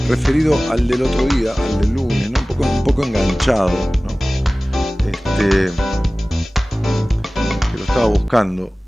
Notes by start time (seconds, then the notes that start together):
0.00 B1, open hi-hat
0.13 closed hi-hat
0.25 kick, clap, closed hi-hat
0.40 closed hi-hat
0.51 E3 B3 D4 E4, open hi-hat
0.66 closed hi-hat
0.77 F1, kick, closed hi-hat
0.93 cross-stick, closed hi-hat
1.04 F1 F3 C4 D4 A4, open hi-hat
1.18 cross-stick, closed hi-hat
1.31 F1, kick, clap, closed hi-hat
1.45 open hi-hat
1.57 F3 C4 D4 A4, kick, open hi-hat
1.71 F1, closed hi-hat
1.83 kick, closed hi-hat
1.98 closed hi-hat
2.10 C2, open hi-hat
2.24 closed hi-hat
2.36 kick, cross-stick, clap, closed hi-hat
2.50 F1, closed hi-hat
2.62 F3 C4 D4 G4, open hi-hat
2.77 closed hi-hat
2.89 F1, kick, closed hi-hat
3.03 cross-stick, closed hi-hat
3.15 F1 F3 C4 D4 A4, open hi-hat
3.30 cross-stick, closed hi-hat
3.41 F1, kick, clap, closed hi-hat
3.56 closed hi-hat
3.67 F1 F3 C4 D4 A4, kick, open hi-hat
3.82 F1, closed hi-hat
3.94 kick, closed hi-hat
4.09 closed hi-hat
4.21 C2, open hi-hat
4.35 closed hi-hat
4.47 kick, clap, closed hi-hat
4.61 closed hi-hat
4.73 F3 C4 D4 G4, open hi-hat
4.88 closed hi-hat
4.99 A1, kick, closed hi-hat
5.14 cross-stick, closed hi-hat
5.25 A1 G3 C4 D4 B4, open hi-hat
5.40 cross-stick, closed hi-hat
5.52 A1, kick, clap, closed hi-hat
5.67 open hi-hat
5.78 G3 C4 D4 B4, kick, open hi-hat
5.93 A1, closed hi-hat
6.04 kick, closed hi-hat
6.19 closed hi-hat
6.31 E2, open hi-hat
6.45 closed hi-hat
6.57 kick, cross-stick, clap, closed hi-hat
6.71 A1, closed hi-hat
6.83 G3 C4 D4 A4, open hi-hat
6.98 closed hi-hat
7.10 A1, kick, closed hi-hat
7.24 cross-stick, closed hi-hat
7.35 A1 G3 C4 D4 B4, open hi-hat
7.51 cross-stick, closed hi-hat
7.62 A1, kick, clap, closed hi-hat
7.77 open hi-hat
7.88 A1 G3 C4 D4 B4, kick, open hi-hat
8.03 A1, closed hi-hat
8.15 kick, closed hi-hat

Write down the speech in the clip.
referido al del otro día, al del lunes, ¿no? un, poco, un poco enganchado, ¿no? este, que lo estaba buscando